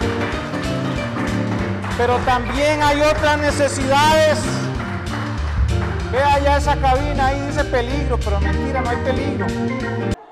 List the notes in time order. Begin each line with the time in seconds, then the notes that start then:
Already playing: G3 A#3 D4 F4 A4
0.01 G2 A#4, kick, hi-hat pedal, ride
0.21 G2 D5, ride
0.32 D3 D#5, kick, ride
0.53 F#3 C4 D4 D#4 A4 D5
0.63 C3 E5, kick, hi-hat pedal, ride
0.85 D#5
0.95 A#2 D5, kick, ride
1.15 F#3 C4 D4 D#4 A4
1.27 A2, kick, hi-hat pedal, ride
1.47 ride
1.59 G2 G3 A#3 F4 A4, kick, ride
1.91 F2, kick, hi-hat pedal, ride
2.11 G3 A#3 F4 A4, ride
2.22 A#1, kick, ride
2.27 A#4
2.46 D5
2.54 A1 C5, kick, hi-hat pedal, ride
2.74 A#4, ride
2.86 A#1 A4, kick, ride
3.07 G4
3.17 F2 F4, kick, hi-hat pedal, ride
3.37 D4, ride
3.49 G2 G3 A#3 F4 A4, kick, ride
3.80 A2, kick, hi-hat pedal, ride
4.00 G3 A#3 F4 A4, ride
4.11 G2, kick, ride
4.32 snare
4.43 C3 G3 A#3 F4 A4, kick, hi-hat pedal, ride
4.48 F4
4.64 G4, ride
4.75 A#2, kick, ride
4.79 F4
4.85 G2
4.96 F2 F4
5.06 A2, kick, hi-hat pedal, ride
5.11 D4
5.26 ride
5.37 D2, kick, ride
5.58 D2, kick
5.68 D#2 G3 A#3 F4 A4, kick, hi-hat pedal, ride
5.73 F4
5.91 G4
5.99 F2, kick, ride
6.05 F4
6.24 F4
6.31 D2, kick, hi-hat pedal, ride
6.38 D4
6.52 ride
6.63 C2 D#3 A#3 D4, kick, ride
6.95 G1, kick, hi-hat pedal, ride
7.00 F4
7.15 snare, ride
7.19 G4
7.27 A1, kick, ride
7.32 F4
7.48 D#3 A#3 D4 F4
7.58 A#1 G4, kick, hi-hat pedal, ride
7.78 ride
7.90 C2 D#3 A#3 D4, kick, ride
8.21 D2, kick, hi-hat pedal, ride
8.41 D#3 A#3 D4 G4 A#4, ride
8.46 D#4
8.53 D#2, kick, ride
8.76 C4 D#4 G4 C5
8.85 F2, kick, hi-hat pedal, ride
8.90 A#3 D#4 G4 A#4
9.05 G3 A#3 D4 G4, ride
9.16 G2 G3 A#3 F4 A4, kick, ride
9.40 A#3 F4 G4 A#4
9.48 A#2, kick, hi-hat pedal, ride
9.68 C4 C5, ride
9.80 A2 A#3 F4 G4 A#4, kick, ride
10.01 G3 A#3 D4 F4 G4 A4